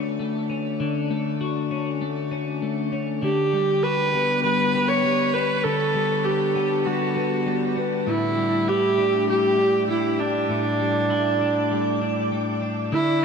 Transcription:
Already playing: D3 A3 C#4 F#4
0.19 A3
0.50 C#4
0.80 D3
1.11 A3
1.41 F#4
1.71 C#4
2.01 A3
2.31 C#4
2.62 A3
2.92 C#4
3.22 D3 G4
3.53 G3
3.83 F#4 B4
4.14 B3
4.44 G3 B4
4.74 B3
4.88 C#5
5.04 G3
5.34 B3 B4
5.64 D3 A4
5.95 G3
6.24 G4
6.55 B3
6.86 G3 F#4
7.16 B3
7.46 G3
7.77 B3
8.07 A2 E4
8.37 G3
8.67 E4 G4
8.98 D4
9.28 G3 G4
9.58 D4
9.88 G3 E4
10.19 D4
10.49 A2
10.80 G3
11.10 E4
11.41 D4
11.71 G3
12.01 D4
12.32 G3
12.62 D4
12.92 D3 E4

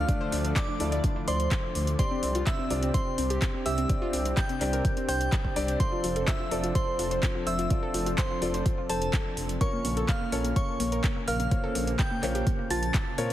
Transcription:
Already playing: D3 F3 A3 D5 F5 F6
0.09 A3 D4 F4 D5, kick, closed hi-hat
0.21 C5
0.32 D2 D4, open hi-hat
0.45 D4, closed hi-hat
0.56 D5 D6, kick, clap, closed hi-hat
0.68 D4
0.80 D2 A3 D4 E4 F4 D5, open hi-hat
0.92 D5, closed hi-hat
1.04 D4, kick, closed hi-hat
1.16 D4
1.28 D2 C5 D5 C6, open hi-hat
1.40 closed hi-hat
1.51 kick, clap, closed hi-hat
1.75 D2, open hi-hat
1.87 closed hi-hat
1.99 C3 C4 D4 G4 C5 D5 C6, kick, closed hi-hat
2.11 C4
2.23 C2 C4, open hi-hat
2.35 F4, closed hi-hat
2.47 C4 E5 E6, kick, clap, closed hi-hat
2.59 C4
2.70 C2 C4 D4 F4 G4 D5, open hi-hat
2.83 C4, closed hi-hat
2.94 C4 C5 C6, kick, closed hi-hat
3.18 C2 C4, open hi-hat
3.30 G4, closed hi-hat
3.42 C4, kick, clap, closed hi-hat
3.54 C4
3.66 C2 G4 E5 E6, open hi-hat
3.78 C4, closed hi-hat
3.89 C4 D4 G4 D5, kick, closed hi-hat
4.02 F4
4.13 C2 C4, open hi-hat
4.25 C4, closed hi-hat
4.37 G5 G6, kick, clap, closed hi-hat
4.49 C4, closed hi-hat
4.61 C2 C4 D4 G4 D5, clap, open hi-hat
4.73 A#4, closed hi-hat
4.85 C4, kick, closed hi-hat
4.97 C4, closed hi-hat
5.08 C2 C5 G5 G6, open hi-hat
5.21 closed hi-hat
5.32 kick, clap, closed hi-hat
5.45 kick
5.56 C2 C4 D4 G4 D5, open hi-hat
5.68 closed hi-hat
5.80 F3 C4 F4 A4 C5 D5 C6, kick, closed hi-hat
5.92 F4
6.04 F1 F4, open hi-hat
6.16 A4, closed hi-hat
6.28 F4 E5 E6, kick, clap, closed hi-hat
6.40 F4
6.51 F1 C4 F4 A4 D5, open hi-hat
6.64 F4, closed hi-hat
6.75 F4 C5 C6, kick, closed hi-hat
6.99 F1 F4, open hi-hat
7.11 C5, closed hi-hat
7.23 F4, kick, clap, closed hi-hat
7.35 F4
7.47 F1 C5 E5 E6, open hi-hat
7.59 F4, closed hi-hat
7.70 C4 F4 A4 D5, kick, closed hi-hat
7.83 A4
7.94 F1 F4, open hi-hat
8.06 F4, closed hi-hat
8.18 C5 C6, kick, clap, closed hi-hat
8.30 F4
8.42 F1 C4 F4 A4 D5, open hi-hat
8.54 C5, closed hi-hat
8.66 F4, kick, closed hi-hat
8.78 F4
8.89 F1 A4 C5 A5, open hi-hat
9.02 closed hi-hat
9.13 kick, clap, closed hi-hat
9.37 F1, open hi-hat
9.49 closed hi-hat
9.61 C#3 A#3 C#4 F4 A#4 C#5 C#6, kick, closed hi-hat
9.73 A#3
9.85 A#1 A#3, open hi-hat
9.97 A4, closed hi-hat
10.09 A#3 F5 F6, kick, clap, closed hi-hat
10.21 A#3
10.32 A#1 C#4 F4 A4 A#4 C#5, open hi-hat
10.45 A#3, closed hi-hat
10.56 A#3 C#5 C#6, kick, closed hi-hat
10.80 A#1 A#3, open hi-hat
10.92 A#4, closed hi-hat
11.04 kick, clap, closed hi-hat
11.16 A#3
11.28 A#1 A#4 F5 F6, open hi-hat
11.40 A#3, closed hi-hat
11.51 A#3 F4 A#4 C5 C#5, kick, closed hi-hat
11.64 A4
11.75 A#1 A#3, open hi-hat
11.87 A#3, closed hi-hat
11.99 G5 G6, kick, clap, closed hi-hat
12.11 A#3
12.23 A#1 A#3 F4 A#4 C5 C#5, clap, open hi-hat
12.35 G4, closed hi-hat
12.47 A#3, kick, closed hi-hat
12.59 A#3
12.70 A#1 F4 A5 A6, open hi-hat
12.83 closed hi-hat
12.94 kick, clap, closed hi-hat
13.18 A#2 C4 F4 A#4 C#5, open hi-hat

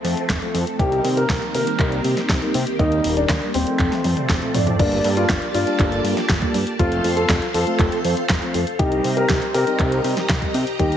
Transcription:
Already playing: F3 A3 C4 A4
0.04 F2 F3 A3 C4 A4, open hi-hat
0.17 closed hi-hat
0.29 F1, kick, snare, clap, closed hi-hat
0.42 F3 A3 C4 A4, closed hi-hat
0.54 F2, open hi-hat
0.67 closed hi-hat
0.79 C2 D#3 G3 A#3 C4 D#4 G4 A#4, kick, closed hi-hat
0.92 closed hi-hat
1.04 C3, open hi-hat
1.17 G3 C4 D#4 A#4, closed hi-hat
1.29 C2, kick, snare, clap, closed hi-hat
1.42 closed hi-hat
1.55 C3 A#4, open hi-hat
1.67 G3 C4 D#4 A#4, closed hi-hat
1.79 C2, kick, clap, closed hi-hat
1.92 closed hi-hat
2.04 C3 G3 C4 D#4 A#4, open hi-hat
2.17 snare, closed hi-hat
2.29 C2, kick, snare, clap, closed hi-hat
2.42 G3 C4 D#4 A#4, closed hi-hat
2.54 C3, open hi-hat
2.67 closed hi-hat
2.79 D#2 G3 A#3 D#4 A#4, kick, closed hi-hat
2.92 closed hi-hat
3.04 D#1, open hi-hat
3.17 G3 A#3 D4 D#4 A#4, closed hi-hat
3.29 D#2, kick, snare, clap, closed hi-hat
3.42 closed hi-hat
3.54 D#1 C4, open hi-hat
3.67 F3 A3 C4 A4, closed hi-hat
3.79 F1 F3 A3 C4 A4, kick, clap, closed hi-hat, high tom
3.92 snare, closed hi-hat, high tom
4.04 F2, open hi-hat, high tom
4.17 F3 A3 C4 D5, closed hi-hat, mid tom
4.29 F1, kick, snare, clap, closed hi-hat, mid tom
4.42 F3 A3 C4 A4, closed hi-hat
4.54 F2 F3 A3 C4 D5, mid tom, open hi-hat
4.67 closed hi-hat, mid tom
4.79 G1 G3 A#3 D4 G4 A4 D5 A5, kick, closed hi-hat, crash
4.92 closed hi-hat
5.04 G2, open hi-hat
5.17 G3 A#3 D4 F4 A4, closed hi-hat
5.29 G1, kick, snare, clap, closed hi-hat
5.42 closed hi-hat
5.54 G2 D4 F4, open hi-hat
5.67 G3 A#3 D4 A4, closed hi-hat
5.79 G1, kick, clap, closed hi-hat
5.92 closed hi-hat
6.04 G2 G3 A#3 D4 A4, open hi-hat
6.17 snare, closed hi-hat
6.29 G1, kick, snare, clap, closed hi-hat
6.42 G3 A#3 D4 A4, kick, closed hi-hat
6.54 G2, open hi-hat
6.67 closed hi-hat
6.79 F1 F3 A3 C4 F4 A4 C5 F5 C6, kick, closed hi-hat
6.92 closed hi-hat
7.04 F2, open hi-hat
7.17 F3 A3 C4 F4 A4, closed hi-hat
7.29 F1, kick, snare, clap, closed hi-hat
7.42 closed hi-hat
7.54 F2 F4 A4, open hi-hat
7.67 F3 A3 C4 A4, closed hi-hat
7.79 F1, kick, clap, closed hi-hat
7.92 closed hi-hat
8.04 F2 F3 A3 C4 A4, open hi-hat
8.17 closed hi-hat
8.29 F1, kick, snare, clap, closed hi-hat
8.42 F3 A3 C4 A4, closed hi-hat
8.54 F2, open hi-hat
8.67 closed hi-hat
8.79 C2 G3 C4 D#4 G4 A#4 C5 D#5 A#5, kick, closed hi-hat
8.92 closed hi-hat
9.04 C3, open hi-hat
9.17 G3 C4 D#4 G4 A#4, closed hi-hat
9.29 C2, kick, snare, clap, closed hi-hat
9.42 closed hi-hat
9.54 C3 G4 A#4, open hi-hat
9.67 G3 C4 D#4 A#4, closed hi-hat
9.79 C2, kick, clap, closed hi-hat
9.92 closed hi-hat
10.04 C3 G3 C4 D#4 A#4, open hi-hat
10.17 snare, closed hi-hat
10.29 C2, kick, snare, clap, closed hi-hat
10.42 G3 C4 D#4 A#4, kick, closed hi-hat
10.54 C3, open hi-hat
10.67 closed hi-hat
10.79 D#2 G3 A#3 D#4 G4 A#4, kick, closed hi-hat
10.92 closed hi-hat

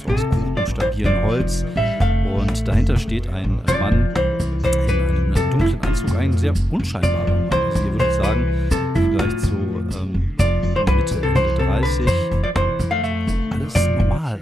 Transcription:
0.08 A1 C3 A4, cajon slap
0.32 F1, cajon bass
0.56 F3 D5, cajon slap
0.68 A1
0.80 E3 C5, cajon slap
1.04 F1 F3 D5, cajon bass
1.28 cajon slap
1.40 F1
1.53 cajon slap
1.76 A1 G3 E5, cajon slap
2.00 F1 A3 F5, cajon bass
2.25 cajon slap
2.36 A1
2.48 cajon slap
2.72 F1, cajon bass
2.96 cajon bass
3.08 F1
3.20 cajon slap
3.44 A1, cajon slap
3.68 F1 F3 D5, cajon bass, shaker
3.92 F1, cajon slap
4.16 C2 E3 C5, cajon slap
4.40 C2, cajon bass, cajon slap, shaker
4.64 E3 C5, cajon bass, shaker
4.88 E3 B4, cajon slap, shaker
5.12 cajon slap
5.35 F2 C3 A4, cajon bass, shaker
5.59 F1 G2 E4, cajon bass
5.83 F1 A2 F4, cajon slap
6.07 F2, cajon bass, shaker
6.31 cajon slap, shaker
6.55 F1, cajon slap, shaker
6.80 F1, cajon slap
7.03 F1 F3 D5, cajon bass, shaker
7.27 F1, cajon slap
7.51 C2 E3 C5, cajon slap
7.75 C2, cajon bass, cajon slap, shaker
7.99 E3 C5, cajon bass, shaker
8.23 E3 B4, cajon slap, shaker
8.47 cajon slap
8.71 F2 C3 A4, cajon bass, shaker
8.95 F1 G2 E4, cajon bass, cajon slap, shaker
9.19 F1 A2 F4, cajon slap
9.43 F2, cajon bass, shaker
9.68 cajon slap
9.91 F1, cajon slap, shaker
10.14 F1, cajon slap
10.39 F1 F3 D5, cajon bass, shaker
10.63 F1, cajon slap
10.76 E3 C5
10.87 C2 E3 B4, cajon slap
11.11 C2, cajon bass, shaker
11.23 C3 A4
11.35 E3 C5, cajon bass, shaker
11.59 C3 A4
11.83 D3 B4
12.07 F2 E3 C5, cajon bass, shaker
12.31 F1, cajon bass
12.44 F3 D5
12.56 F1 E3 C5, cajon slap
12.79 F2, cajon bass, shaker
12.91 A3 F5
13.03 A3 E5, cajon slap, shaker
13.27 F1, shaker
13.51 F1, cajon slap
13.75 F1 F3 D5, cajon bass, shaker
14.00 F1, cajon slap

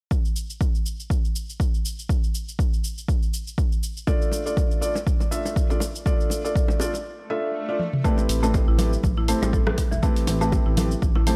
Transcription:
0.11 kick, shaker
0.25 shaker
0.36 shaker
0.50 shaker
0.61 kick, shaker
0.75 shaker
0.86 shaker
1.00 shaker
1.10 kick, shaker
1.25 shaker
1.36 shaker
1.49 shaker
1.60 kick, shaker
1.74 shaker
1.85 shaker
1.99 shaker
2.09 kick, shaker
2.24 shaker
2.35 shaker
2.48 shaker
2.59 kick, shaker
2.73 shaker
2.84 shaker
2.98 shaker
3.08 kick, shaker
3.22 shaker
3.34 shaker
3.47 shaker
3.58 kick, shaker
3.72 shaker
3.83 shaker
3.97 shaker
4.07 A3 D4 F4 A4 D5, kick, low bongo, shaker
4.22 shaker
4.32 low bongo, shaker
4.46 A3 D4 F4 A4 D5, shaker
4.57 kick, low bongo, shaker
4.71 shaker
4.81 A3 D4 F4 A4 D5, shaker
4.95 low bongo, shaker
5.07 kick, shaker
5.20 low bongo, shaker
5.31 A3 D4 F4 A4 E5, shaker
5.45 low bongo, shaker
5.56 kick, shaker
5.70 A3 D4 F4 A4 D5, high bongo, shaker
5.80 low bongo, shaker
5.95 shaker
6.06 A3 D4 F4 A4 D5, kick, low bongo, shaker
6.20 shaker
6.30 low bongo, shaker
6.44 A3 D4 F4 A4 D5, shaker
6.56 kick, shaker
6.68 low bongo, shaker
6.80 A3 D4 F4 A4 D5, high bongo, shaker
6.94 low bongo, shaker
7.05 swell
7.30 A3 D4 F4 A4 E5
7.69 A3 D4 F4 A4 D5
7.80 high tom
7.93 mid tom
8.04 A3 C4 E4 G4 A4 B4, kick, high conga, shaker
8.18 low bongo, shaker
8.29 A1, open hi-hat, shaker
8.43 A3 C4 E4 G4 A4 B4, high bongo, high conga, shaker
8.54 kick, high bongo, low bongo, shaker
8.68 A1 E4
8.78 C4 E4 G4 A4 B4, open hi-hat, low bongo, high conga, low conga, shaker
8.93 shaker
9.03 A1, kick, low bongo, low conga, shaker
9.17 E4, high conga
9.28 A3 C4 E4 G4 A4 C5, open hi-hat, shaker
9.42 A1 G3, high bongo, low bongo, shaker
9.53 A4, kick, shaker
9.67 C4 E4 G4 A4 B4, cross-stick, low bongo, low conga
9.78 kick, open hi-hat, shaker
9.91 E1 E3, low bongo, shaker
10.03 A3 C4 E4 G4 A4 B4, kick, high conga, shaker
10.16 open hi-hat, shaker
10.27 A1, open hi-hat, low bongo, shaker
10.41 A3 C4 E4 G4 A4 B4, high bongo, shaker
10.52 kick, high bongo, low bongo, shaker
10.66 A1 E4
10.77 C4 E4 G4 A4 B4, open hi-hat, low bongo, high conga, low conga, shaker
10.91 shaker
11.02 A1, kick, shaker
11.15 E4, low bongo
11.27 A3 C4 E4 G4 A4 C5, open hi-hat, low conga, shaker

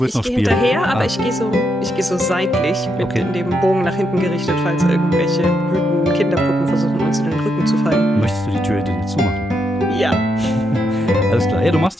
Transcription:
0.50 C3 G4
0.85 G3
1.19 C4 A4
1.53 G3 B4
1.86 C4
2.19 G3 C5
2.53 B2 D5
2.86 G3
3.20 G3 F4
3.51 C3
3.84 G3
4.17 G3 E4
4.48 D3 A4
4.80 F3
5.12 F4 B4
5.44 F3 C5
5.74 D4
6.06 F4 D5
6.37 C#3 E5
6.68 A3
6.99 A3 G4
7.31 D3
7.60 A3
7.91 A3 F4 D5
8.23 G2
8.54 B3
8.87 B4
9.18 G4 F5
9.50 B3
9.81 G4
10.12 A2 E5
10.44 C4
10.75 C4 E4
11.08 G2 B4
11.14 C5
11.22 B4
11.40 B3
11.73 B3 E4

